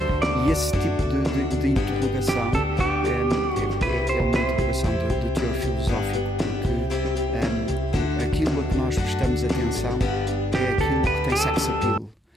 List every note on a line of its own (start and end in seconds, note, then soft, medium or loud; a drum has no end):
0.00 0.21 D4 soft
0.00 0.22 F#4 soft
0.00 0.22 A4 soft
0.00 0.21 C5 medium
0.09 0.45 D2 medium
0.09 kick medium
0.22 0.48 A3 medium
0.22 0.48 D4 medium
0.22 0.48 F#4 medium
0.22 0.46 A4 medium
0.22 1.21 D5 medium
0.22 snare loud
0.22 closed hi-hat medium
0.47 0.72 D2 medium
0.47 0.73 D4 soft
0.47 0.73 F#4 soft
0.47 0.74 A4 soft
0.47 kick medium
0.47 closed hi-hat medium
0.73 0.98 F#2 medium
0.73 0.99 D3 medium
0.73 1.00 A3 medium
0.73 1.00 D4 medium
0.73 1.00 F#4 medium
0.73 0.99 A4 medium
0.73 kick loud
0.73 closed hi-hat medium
0.99 1.47 D2 medium
0.99 1.24 D4 soft
0.99 1.25 F#4 soft
0.99 1.25 A4 medium
0.99 kick medium
0.99 closed hi-hat medium
1.25 1.51 A3 medium
1.25 1.51 D4 medium
1.25 1.50 F#4 medium
1.25 1.49 A4 medium
1.25 snare loud
1.25 closed hi-hat medium
1.50 1.75 D2 medium
1.50 1.76 D4 soft
1.50 1.77 F#4 soft
1.50 1.76 A4 soft
1.50 closed hi-hat medium
1.75 2.50 G1 loud
1.75 2.02 G2 medium
1.75 2.02 D3 medium
1.75 2.02 G3 medium
1.75 2.02 B3 medium
1.75 2.01 D4 medium
1.75 2.01 G4 medium
1.75 kick loud
1.75 closed hi-hat medium
2.02 2.25 G3 soft
2.02 2.27 B3 soft
2.02 2.27 D4 soft
2.02 2.28 G4 medium
2.02 closed hi-hat medium
2.27 2.53 G3 medium
2.27 2.53 B3 medium
2.27 2.52 D4 medium
2.27 2.54 G4 medium
2.27 2.51 G4 medium
2.27 snare loud
2.27 closed hi-hat medium
2.52 3.53 D2 medium
2.52 2.77 G3 soft
2.52 2.77 B3 soft
2.52 2.77 D4 soft
2.52 2.77 G4 medium
2.52 2.62 A4 medium
2.52 kick medium
2.52 closed hi-hat medium
2.77 3.04 G2 medium
2.77 3.04 D3 medium
2.77 3.04 G3 medium
2.77 3.04 B3 medium
2.77 3.04 D4 medium
2.77 3.03 G4 medium
2.77 3.50 G4 medium
2.77 kick medium
2.77 closed hi-hat medium
3.04 3.28 G3 soft
3.04 3.29 B3 soft
3.04 3.30 D4 soft
3.04 3.30 G4 soft
3.04 closed hi-hat medium
3.30 3.56 G3 medium
3.30 3.56 B3 medium
3.30 3.56 D4 medium
3.30 3.55 G4 medium
3.30 snare loud
3.30 closed hi-hat medium
3.50 3.82 F#4 medium
3.56 3.80 G1 medium
3.56 3.81 G3 soft
3.56 3.82 B3 soft
3.56 3.82 D4 soft
3.56 3.82 G4 soft
3.56 closed hi-hat medium
3.70 snare soft
3.81 4.18 C2 medium
3.81 4.07 C3 medium
3.81 4.08 G3 medium
3.81 4.08 C4 medium
3.81 4.08 E4 medium
3.81 4.06 G4 medium
3.81 4.09 B4 medium
3.81 kick loud
3.81 closed hi-hat medium
4.07 4.32 C4 soft
4.07 4.33 E4 soft
4.07 4.33 G4 soft
4.07 4.35 C5 medium
4.07 closed hi-hat medium
4.20 4.56 C2 medium
4.20 kick medium
4.33 4.59 G3 medium
4.33 4.59 C4 medium
4.33 4.58 E4 medium
4.33 4.57 G4 medium
4.33 5.34 C5 medium
4.33 snare loud
4.33 closed hi-hat medium
4.58 4.83 C2 medium
4.58 4.83 C4 soft
4.58 4.84 E4 soft
4.58 4.84 G4 soft
4.58 kick medium
4.58 closed hi-hat medium
4.84 5.08 E2 medium
4.84 5.10 C3 medium
4.84 5.10 G3 medium
4.84 5.11 C4 medium
4.84 5.11 E4 medium
4.84 5.09 G4 medium
4.84 kick medium
4.84 closed hi-hat medium
5.10 5.58 C2 medium
5.10 5.36 C4 soft
5.10 5.36 E4 soft
5.10 5.36 G4 medium
5.10 kick medium
5.10 closed hi-hat medium
5.36 5.62 G3 medium
5.36 5.63 C4 medium
5.36 5.62 E4 medium
5.36 5.61 G4 medium
5.36 snare loud
5.36 closed hi-hat medium
5.62 5.86 C2 medium
5.62 5.88 C4 soft
5.62 5.88 E4 soft
5.62 5.88 G4 soft
5.62 closed hi-hat medium
5.87 6.61 G1 medium
5.87 6.13 G2 medium
5.87 6.14 D3 medium
5.87 6.14 G3 medium
5.87 6.14 B3 medium
5.87 6.13 D4 medium
5.87 6.12 G4 medium
5.87 kick loud
5.87 closed hi-hat medium
6.13 6.37 G3 soft
6.13 6.39 B3 medium
6.13 6.40 D4 soft
6.13 6.39 G4 medium
6.13 closed hi-hat medium
6.39 6.65 G3 medium
6.39 6.65 B3 medium
6.39 6.65 D4 medium
6.39 6.63 G4 medium
6.39 snare loud
6.39 closed hi-hat medium
6.64 7.64 C2 medium
6.64 6.89 C4 soft
6.64 6.90 E4 soft
6.64 6.90 G4 medium
6.64 kick medium
6.64 closed hi-hat medium
6.90 7.16 C3 medium
6.90 7.17 G3 medium
6.90 7.16 C4 medium
6.90 7.16 E4 medium
6.90 7.14 G4 medium
6.90 closed hi-hat medium
7.05 snare soft
7.15 7.42 C4 soft
7.15 7.43 E4 soft
7.15 7.42 G4 medium
7.15 closed hi-hat medium
7.42 7.68 G3 medium
7.42 7.68 C4 medium
7.42 7.68 E4 medium
7.42 7.66 G4 medium
7.42 snare loud
7.42 closed hi-hat medium
7.67 7.93 C2 medium
7.67 7.93 C4 soft
7.67 7.94 E4 soft
7.67 7.94 G4 medium
7.67 closed hi-hat medium
7.93 8.30 D2 medium
7.93 8.19 D3 medium
7.93 8.20 A3 medium
7.93 8.20 D4 medium
7.93 8.19 F#4 medium
7.93 8.18 A4 medium
7.93 kick loud
7.93 closed hi-hat medium
8.19 8.45 D4 soft
8.19 8.45 F#4 soft
8.19 8.45 A4 medium
8.19 closed hi-hat medium
8.33 8.69 D2 medium
8.33 kick medium
8.45 8.71 A3 medium
8.45 8.72 D4 medium
8.45 8.72 F#4 medium
8.45 8.70 A4 medium
8.45 snare loud
8.45 closed hi-hat medium
8.71 8.96 D2 medium
8.71 8.97 D4 soft
8.71 8.97 F#4 soft
8.71 8.97 A4 medium
8.71 kick medium
8.71 closed hi-hat medium
8.97 9.21 F#2 medium
8.97 9.23 D3 medium
8.97 9.23 A3 medium
8.97 9.23 D4 medium
8.97 9.24 F#4 medium
8.97 9.22 A4 medium
8.97 kick loud
8.97 closed hi-hat medium
9.23 9.71 D2 medium
9.23 9.49 D4 soft
9.23 9.50 F#4 soft
9.23 9.49 A4 medium
9.23 kick medium
9.23 closed hi-hat medium
9.49 9.75 A3 medium
9.49 9.75 D4 medium
9.49 9.75 F#4 medium
9.49 9.74 A4 medium
9.49 snare loud
9.49 closed hi-hat medium
9.75 9.99 G#1 medium
9.75 10.00 D4 soft
9.75 10.01 F#4 soft
9.75 10.01 A4 medium
9.75 closed hi-hat medium
9.90 snare soft
10.00 10.74 G1 medium
10.00 10.26 G2 medium
10.00 10.26 D3 medium
10.00 10.26 G3 medium
10.00 10.26 B3 medium
10.00 10.26 D4 medium
10.00 10.25 G4 medium
10.00 kick loud
10.00 closed hi-hat medium
10.27 10.51 G3 soft
10.27 10.51 B3 soft
10.27 10.52 D4 medium
10.27 10.52 G4 medium
10.27 closed hi-hat medium
10.52 10.78 G3 medium
10.52 10.78 B3 medium
10.52 10.78 D4 medium
10.52 10.77 G4 medium
10.52 10.78 G4 medium
10.52 snare loud
10.52 closed hi-hat medium
10.78 11.78 D2 medium
10.78 11.03 G3 soft
10.78 11.04 B3 soft
10.78 11.04 D4 soft
10.78 11.04 G4 soft
10.78 11.06 A4 medium
10.78 kick medium
10.78 closed hi-hat medium
11.03 11.29 G2 medium
11.03 11.30 D3 medium
11.03 11.30 G3 medium
11.03 11.29 B3 medium
11.03 11.29 D4 medium
11.03 11.28 G4 medium
11.03 11.32 B4 medium
11.03 kick loud
11.03 closed hi-hat medium
11.29 11.52 G3 soft
11.29 11.54 B3 soft
11.29 11.54 D4 soft
11.29 11.55 G4 medium
11.29 11.98 A4 medium
11.29 closed hi-hat medium
11.54 11.80 G3 medium
11.54 11.81 B3 medium
11.54 11.81 D4 medium
11.54 11.80 G4 medium
11.54 snare loud
11.54 closed hi-hat medium
11.81 11.98 G2 medium
11.81 11.98 G3 soft
11.81 11.98 B3 soft
11.81 11.98 D4 soft
11.81 11.98 G4 soft
11.81 closed hi-hat medium